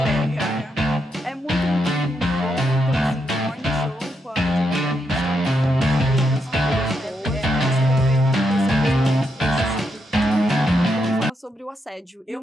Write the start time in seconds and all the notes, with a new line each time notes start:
0.05 D2, kick, open hi-hat
0.24 D2
0.40 A2, snare, open hi-hat, tambourine
0.60 muted overdriven electric guitar stroke
0.77 D2, kick, open hi-hat
0.88 snare
1.12 snare, open hi-hat, tambourine
1.49 F2, kick, open hi-hat
1.85 D3, snare, open hi-hat, tambourine
2.04 D2
2.21 F2, kick, open hi-hat
2.57 C3, snare, open hi-hat, tambourine
2.93 D2, kick, open hi-hat
3.11 D2
3.28 A2, snare, open hi-hat, tambourine
3.49 muted overdriven electric guitar stroke
3.57 snare
3.64 D2, kick, open hi-hat
3.75 snare
4.00 snare, open hi-hat, tambourine
4.37 F2, kick, open hi-hat
4.72 D3, snare, open hi-hat, tambourine
4.91 D2
5.10 F2, kick, open hi-hat
5.45 C3, snare, open hi-hat, tambourine
5.64 floor tom
5.81 D2, kick, crash
6.00 C3, kick, crash
6.17 snare, crash
6.36 muted overdriven electric guitar stroke, crash
6.53 D2, kick, crash
6.72 A2, kick, crash
6.89 snare, crash
7.00 snare
7.07 crash
7.25 D2, kick, crash
7.43 D2, kick, crash
7.61 C3, snare, crash
7.79 crash
7.97 kick, crash
8.15 crash
8.25 snare
8.33 G2, snare, crash
8.51 crash
8.69 D2, kick, crash
8.85 C3, kick, tambourine, crash
9.05 snare, tambourine, crash
9.22 muted overdriven electric guitar stroke, tambourine, crash
9.41 D2, kick, tambourine, crash
9.59 A2, kick, tambourine, crash
9.77 snare, tambourine, crash
9.88 snare
9.95 crash
10.12 G#2, kick, tambourine, crash
10.31 tambourine, crash
10.49 D2, snare, tambourine, crash
10.67 F2, kick, tambourine, crash
10.86 A2, snare, tambourine
11.03 snare, tambourine
11.21 D2, snare, tambourine